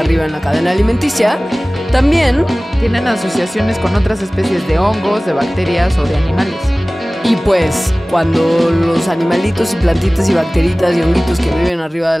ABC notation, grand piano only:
X:1
M:4/4
L:1/16
Q:1/4=123
K:F#mix
V:1 name="Grand piano"
z8 z [EFA]2 [EFA]2 z [EFA] z | z3 [EFA] z4 [EFc]3 z2 [EFc] [EFA]2 | z8 z [EFA]2 [EFA]2 z [EFA] z | z3 [EFA] z4 [EFc]3 [EFA] z2 [EFA] z |
z8 z [EFA]2 [EFA]2 z [EFA] z | z3 [EFA] z4 [EFc]3 [EFA] z2 [EFA] z |]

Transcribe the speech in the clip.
arriba en la cadena alimenticia. También Tienen asociaciones con otras especies de hongos, de bacterias o de animales. Y pues cuando los animalitos y plantitas y bacteritas y honguitos que viven arriba de